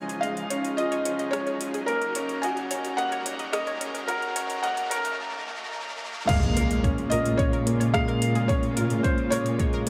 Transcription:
0.00 6.25 C#3 medium
0.00 1.85 F3 medium
0.00 0.23 G#3 medium
0.00 0.51 C#4 medium
0.00 6.25 D#4 medium
0.00 0.78 F4 medium
0.00 1.85 G#4 medium
0.00 0.24 G#5 loud
0.00 riser medium
0.09 closed hi-hat soft
0.21 0.39 G#3 medium
0.21 0.29 D#5 medium
0.21 0.79 F5 medium
0.21 closed hi-hat soft
0.37 closed hi-hat soft
0.50 0.77 C#4 medium
0.50 0.60 C#5 medium
0.50 closed hi-hat medium
0.65 closed hi-hat soft
0.77 0.94 F4 loud
0.77 1.35 D#5 medium
0.77 0.87 D#5 medium
0.77 closed hi-hat soft
0.92 0.96 C#5 medium
0.92 closed hi-hat soft
1.05 1.32 C#4 medium
1.05 closed hi-hat medium
1.19 1.23 D#5 medium
1.19 closed hi-hat soft
1.31 1.60 G#3 medium
1.31 1.70 C#5 medium
1.31 cross-stick medium
1.31 closed hi-hat soft
1.47 1.51 C#5 medium
1.47 closed hi-hat soft
1.61 1.87 C#4 medium
1.61 closed hi-hat medium
1.74 1.78 G#4 medium
1.74 closed hi-hat soft
1.86 6.25 F#3 medium
1.86 2.04 A#3 medium
1.86 2.44 A#4 medium
1.86 6.25 A#4 medium
1.86 1.98 A#4 medium
1.86 closed hi-hat soft
2.02 closed hi-hat soft
2.15 2.42 C#4 loud
2.15 2.22 C#5 medium
2.15 closed hi-hat medium
2.29 closed hi-hat soft
2.42 2.59 F#4 loud
2.42 2.50 D#5 medium
2.42 2.94 G#5 medium
2.42 closed hi-hat soft
2.57 closed hi-hat soft
2.71 2.97 C#4 medium
2.71 2.80 C#5 medium
2.71 closed hi-hat medium
2.85 closed hi-hat soft
2.97 3.25 A#3 medium
2.97 3.08 D#5 medium
2.97 3.55 F#5 loud
2.97 closed hi-hat soft
3.12 3.16 C#5 medium
3.12 closed hi-hat soft
3.26 3.52 C#4 medium
3.26 closed hi-hat medium
3.39 3.43 D#5 medium
3.39 closed hi-hat soft
3.52 3.69 A#3 medium
3.52 3.92 D#5 medium
3.52 cross-stick medium
3.52 closed hi-hat soft
3.67 3.71 C#5 medium
3.67 closed hi-hat soft
3.81 4.07 C#4 medium
3.81 closed hi-hat medium
3.94 3.98 A#4 medium
3.94 closed hi-hat soft
4.07 4.24 F#4 loud
4.07 4.65 A#4 medium
4.07 4.18 A#4 medium
4.07 closed hi-hat soft
4.22 closed hi-hat soft
4.36 4.62 C#4 loud
4.36 4.42 C#5 medium
4.36 closed hi-hat medium
4.50 closed hi-hat soft
4.63 4.90 A#3 medium
4.63 4.70 D#5 medium
4.63 4.92 F#5 medium
4.63 closed hi-hat soft
4.77 closed hi-hat soft
4.90 5.17 C#4 medium
4.90 5.16 A#4 medium
4.90 5.00 C#5 medium
4.90 closed hi-hat medium
5.05 closed hi-hat soft
6.27 9.89 A#2 medium
6.27 9.89 C#3 medium
6.27 6.55 G#3 loud
6.27 9.89 G#3 medium
6.27 9.89 A#3 medium
6.27 9.89 F4 medium
6.27 6.38 G#4 medium
6.27 6.79 F5 loud
6.27 kick loud
6.27 closed hi-hat soft
6.27 crash loud
6.27 impact medium
6.43 closed hi-hat soft
6.56 6.72 A#3 medium
6.56 6.63 A#4 medium
6.56 closed hi-hat medium
6.71 closed hi-hat soft
6.84 7.00 C#4 medium
6.84 6.90 C#5 medium
6.84 kick loud
6.84 closed hi-hat soft
6.98 closed hi-hat soft
7.10 7.38 F4 medium
7.10 7.21 A#4 medium
7.10 7.39 D#5 loud
7.10 closed hi-hat medium
7.26 closed hi-hat soft
7.37 7.65 C#4 medium
7.37 7.95 C#5 loud
7.37 7.48 C#5 medium
7.37 kick loud
7.37 closed hi-hat soft
7.53 7.57 A#4 medium
7.53 closed hi-hat soft
7.66 7.93 A#3 medium
7.66 closed hi-hat medium
7.80 7.84 C#5 medium
7.80 closed hi-hat soft
7.94 8.20 G#3 loud
7.94 8.51 F5 loud
7.94 kick loud
7.94 cross-stick medium
7.94 closed hi-hat soft
8.08 8.12 A#4 medium
8.08 closed hi-hat soft
8.21 8.37 A#3 medium
8.21 closed hi-hat medium
8.35 8.39 G#4 medium
8.35 closed hi-hat soft
8.48 8.65 C#4 loud
8.48 8.58 G#4 medium
8.48 9.05 C#5 loud
8.48 kick loud
8.48 closed hi-hat soft
8.63 closed hi-hat soft
8.76 9.03 F4 loud
8.76 8.83 A#4 medium
8.76 closed hi-hat medium
8.90 closed hi-hat soft
9.03 9.30 C#4 medium
9.03 9.32 C5 medium
9.03 9.10 C#5 medium
9.03 kick loud
9.03 closed hi-hat soft
9.18 closed hi-hat soft
9.30 9.58 A#3 medium
9.30 9.41 A#4 medium
9.30 9.89 C#5 loud
9.30 closed hi-hat medium
9.46 closed hi-hat soft
9.59 9.85 G#3 loud
9.59 9.69 C#5 medium
9.59 kick loud
9.59 closed hi-hat soft
9.73 9.77 A#4 loud
9.73 closed hi-hat soft

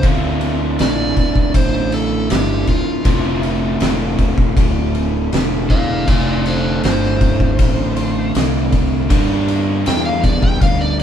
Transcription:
0.03 3.04 D2 medium
0.03 0.77 D2 medium
0.03 3.03 A2 medium
0.03 3.05 D3 medium
0.03 3.06 A3 medium
0.03 3.06 C4 loud
0.03 3.06 F4 medium
0.03 kick loud
0.03 ride medium
0.41 ride medium
0.79 1.15 A#1 medium
0.79 1.53 D5 medium
0.79 snare loud
0.79 ride medium
1.17 muted fingered electric bass stroke soft
1.17 kick medium
1.17 ride medium
1.36 kick medium
1.54 2.28 A1 medium
1.54 1.92 C5 medium
1.54 kick loud
1.54 ride loud
1.92 2.30 A4 medium
1.92 ride medium
2.30 2.65 G1 medium
2.30 2.67 G4 medium
2.30 snare loud
2.30 ride loud
2.67 3.42 F4 medium
2.67 muted fingered electric bass stroke soft
2.67 kick medium
2.67 ride medium
3.04 3.79 F1 medium
3.04 6.05 D2 medium
3.04 6.05 A2 medium
3.04 6.05 D3 medium
3.04 6.06 A3 medium
3.04 6.06 C4 medium
3.04 6.09 F4 medium
3.04 kick loud
3.04 ride medium
3.43 ride medium
3.80 4.54 E1 medium
3.80 snare loud
3.80 ride medium
4.18 kick medium
4.18 ride medium
4.38 kick medium
4.57 5.30 D1 medium
4.57 kick loud
4.57 ride medium
4.95 ride medium
5.33 6.06 E1 medium
5.33 snare loud
5.33 ride medium
5.70 6.07 D5 medium
5.70 6.07 F5 medium
5.70 kick medium
5.70 ride medium
6.07 6.81 F1 medium
6.07 9.07 D2 medium
6.07 9.08 A2 medium
6.07 9.08 D3 medium
6.07 9.08 A3 medium
6.07 9.08 C4 medium
6.07 6.43 F4 medium
6.07 9.10 F4 medium
6.07 6.45 D5 medium
6.07 kick loud
6.07 ride medium
6.46 6.81 A4 medium
6.46 6.83 C5 medium
6.46 ride medium
6.83 7.57 G1 medium
6.83 8.31 C5 loud
6.83 snare loud
6.83 ride medium
7.04 snare soft
7.21 kick medium
7.21 ride medium
7.40 kick medium
7.59 8.32 A1 medium
7.59 kick loud
7.59 ride loud
7.96 ride medium
8.35 9.09 C2 medium
8.35 snare loud
8.35 ride medium
8.72 kick medium
8.72 ride medium
9.09 11.03 G2 medium
9.09 9.84 G2 medium
9.09 11.03 D3 medium
9.09 11.03 G3 medium
9.09 11.03 A#3 medium
9.09 11.03 D4 medium
9.09 11.03 G4 medium
9.09 kick loud
9.09 ride loud
9.48 ride medium
9.86 10.60 E2 medium
9.86 10.05 G5 medium
9.86 snare loud
9.86 ride medium
10.05 10.23 F5 medium
10.24 10.42 D5 medium
10.24 kick medium
10.24 ride medium
10.43 10.61 G5 loud
10.43 kick medium
10.61 11.03 D2 medium
10.61 10.80 F5 medium
10.61 kick loud
10.61 ride medium
10.81 10.99 D5 medium
10.99 ride medium

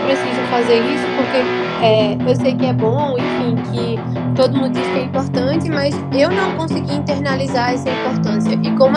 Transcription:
0.05 0.23 B2 loud
0.05 0.24 F#3 loud
0.05 0.25 B3 loud
0.24 0.43 B2 medium
0.24 0.44 F#3 medium
0.24 0.44 B3 loud
0.44 0.63 B2 loud
0.44 0.63 F#3 loud
0.44 0.64 B3 loud
0.64 0.82 B2 medium
0.64 0.82 F#3 medium
0.64 0.83 B3 loud
0.83 1.01 B2 medium
0.83 1.02 F#3 medium
0.83 1.03 B3 loud
1.03 1.20 B2 medium
1.03 1.22 F#3 medium
1.03 1.22 B3 medium
1.22 1.39 B2 medium
1.22 1.40 F#3 loud
1.22 1.41 B3 medium
1.40 1.60 B2 medium
1.40 1.60 F#3 medium
1.40 1.60 B3 medium
1.61 1.79 E2 loud
1.61 1.80 B2 loud
1.61 1.80 E3 medium
1.81 1.98 E2 medium
1.81 1.99 B2 medium
2.00 2.18 E2 medium
2.00 2.18 B2 medium
2.20 2.38 E2 medium
2.20 2.38 B2 medium
2.39 2.57 E2 medium
2.39 2.57 B2 medium
2.59 2.77 E2 medium
2.59 2.77 B2 medium
2.79 2.96 E2 medium
2.79 2.97 B2 medium
2.99 3.16 E2 medium
2.99 3.16 B2 medium
3.18 3.36 E2 loud
3.18 3.37 B2 loud
3.18 3.37 E3 loud
3.38 3.55 E2 medium
3.38 3.56 B2 medium
3.57 3.74 E2 medium
3.57 3.75 B2 loud
3.77 3.94 E2 medium
3.77 3.95 B2 medium
3.96 4.14 E2 medium
3.96 4.14 B2 medium
4.16 4.33 E2 medium
4.16 4.33 B2 medium
4.35 4.53 E2 medium
4.35 4.53 B2 medium
4.55 4.72 E2 medium
4.55 4.73 B2 medium
4.75 4.92 F#2 loud
4.75 4.93 C#3 loud
4.75 4.94 F#3 loud
4.94 5.11 F#2 medium
4.94 5.12 C#3 medium
5.14 5.31 F#2 medium
5.14 5.31 C#3 medium
5.34 5.51 F#2 medium
5.34 5.51 C#3 loud
5.53 5.70 F#2 medium
5.53 5.70 C#3 medium
5.72 5.89 F#2 medium
5.72 5.90 C#3 medium
5.92 6.09 F#2 medium
5.92 6.09 C#3 medium
6.12 6.29 F#2 medium
6.12 6.29 C#3 medium
6.30 6.49 F#2 medium
6.30 6.49 C#3 loud
6.30 6.49 F#3 loud
6.50 6.67 F#2 medium
6.50 6.68 C#3 medium
6.70 6.87 F#2 medium
6.70 6.88 C#3 medium
6.89 7.06 F#2 medium
6.89 7.07 C#3 medium
7.09 7.26 F#2 medium
7.09 7.26 C#3 medium
7.29 7.46 F#2 medium
7.29 7.46 C#3 medium
7.48 7.66 F#2 medium
7.48 7.66 C#3 medium
7.68 7.85 F#2 medium
7.68 7.85 C#3 medium
7.86 8.05 A2 loud
7.86 8.05 E3 loud
7.86 8.06 A3 loud
8.06 8.24 A2 medium
8.06 8.24 E3 medium
8.26 8.43 A2 medium
8.26 8.44 E3 medium
8.45 8.63 A2 medium
8.45 8.63 E3 medium
8.65 8.83 A2 medium
8.65 8.83 E3 medium
8.85 8.95 A2 medium
8.85 8.95 E3 medium

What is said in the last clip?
preciso fazer isso, porque é, eu sei que é bom, enfim, que todo mundo diz que é importante, mas eu não consegui internalizar essa importância. E como